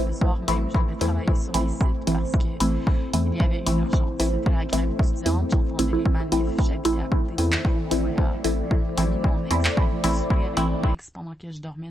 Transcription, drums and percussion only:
0.21 kick loud
0.48 open hi-hat medium
0.74 kick loud
1.01 open hi-hat medium
1.28 kick loud
1.54 open hi-hat medium
1.81 kick loud
2.07 open hi-hat medium
2.34 kick loud
2.60 open hi-hat medium
2.87 kick loud
3.13 open hi-hat medium
3.40 kick loud
3.67 open hi-hat medium
3.93 kick loud
4.20 open hi-hat medium
4.46 kick loud
4.73 open hi-hat medium
4.99 kick loud
5.26 open hi-hat medium
5.52 kick loud
5.79 open hi-hat medium
6.05 kick loud
6.32 open hi-hat medium
6.59 kick loud
6.85 open hi-hat medium
7.12 kick loud
7.38 open hi-hat medium
7.52 clap medium
7.65 kick loud
7.91 open hi-hat medium
8.18 kick loud
8.44 open hi-hat medium
8.71 kick loud
8.98 open hi-hat medium
9.24 kick loud
9.51 open hi-hat medium
9.65 clap medium
9.77 kick loud
10.04 open hi-hat medium
10.30 kick loud
10.57 open hi-hat medium
10.83 kick loud

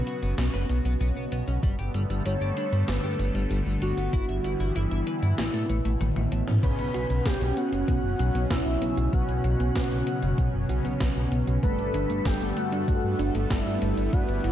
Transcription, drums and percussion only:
0.07 closed hi-hat medium
0.23 closed hi-hat soft
0.38 snare loud
0.38 closed hi-hat medium
0.69 closed hi-hat medium
0.85 closed hi-hat soft
1.01 closed hi-hat medium
1.32 closed hi-hat medium
1.48 closed hi-hat soft
1.63 kick loud
1.63 closed hi-hat medium
1.79 closed hi-hat soft
1.94 closed hi-hat medium
2.10 closed hi-hat soft
2.26 closed hi-hat medium
2.41 closed hi-hat soft
2.57 closed hi-hat medium
2.73 closed hi-hat medium
2.88 snare loud
2.88 closed hi-hat medium
3.19 closed hi-hat medium
3.35 closed hi-hat medium
3.51 closed hi-hat medium
3.82 closed hi-hat medium
3.97 closed hi-hat medium
4.13 kick loud
4.13 closed hi-hat medium
4.29 closed hi-hat soft
4.44 closed hi-hat medium
4.60 closed hi-hat medium
4.76 closed hi-hat medium
4.91 closed hi-hat soft
5.07 closed hi-hat medium
5.23 closed hi-hat medium
5.38 snare loud
5.38 closed hi-hat medium
5.54 closed hi-hat soft
5.69 closed hi-hat medium
5.85 closed hi-hat medium
6.01 closed hi-hat medium
6.01 high tom medium
6.16 closed hi-hat soft
6.16 high tom medium
6.32 closed hi-hat medium
6.48 closed hi-hat medium
6.48 mid tom medium
6.63 kick loud
6.63 closed hi-hat medium
6.63 crash loud
6.79 closed hi-hat soft
6.94 closed hi-hat medium
7.10 closed hi-hat medium
7.26 kick loud
7.26 snare loud
7.26 closed hi-hat medium
7.41 closed hi-hat soft
7.57 closed hi-hat medium
7.73 closed hi-hat medium
7.88 kick loud
7.88 closed hi-hat medium
8.19 closed hi-hat medium
8.35 closed hi-hat medium
8.51 kick loud
8.51 snare loud
8.51 closed hi-hat medium
8.82 closed hi-hat medium
8.97 closed hi-hat medium
9.13 kick loud
9.13 closed hi-hat medium
9.29 closed hi-hat soft
9.44 closed hi-hat medium
9.60 closed hi-hat medium
9.76 kick loud
9.76 snare loud
9.76 closed hi-hat medium
9.91 closed hi-hat soft
10.07 closed hi-hat medium
10.22 closed hi-hat medium
10.38 kick loud
10.38 closed hi-hat medium
10.69 closed hi-hat medium
10.85 closed hi-hat medium
11.01 kick loud
11.01 snare loud
11.01 closed hi-hat medium
11.32 closed hi-hat medium
11.47 closed hi-hat medium
11.63 kick loud
11.63 closed hi-hat medium
11.79 closed hi-hat soft
11.94 closed hi-hat medium
12.10 closed hi-hat medium
12.25 kick loud
12.25 snare loud
12.25 closed hi-hat medium
12.41 closed hi-hat soft
12.57 closed hi-hat medium
12.72 closed hi-hat medium
12.88 kick loud
12.88 closed hi-hat medium
13.19 closed hi-hat medium
13.35 closed hi-hat medium
13.51 kick loud
13.51 snare loud
13.51 closed hi-hat medium
13.82 closed hi-hat medium
13.97 closed hi-hat medium
14.13 kick loud
14.13 closed hi-hat medium
14.29 closed hi-hat soft
14.44 closed hi-hat medium

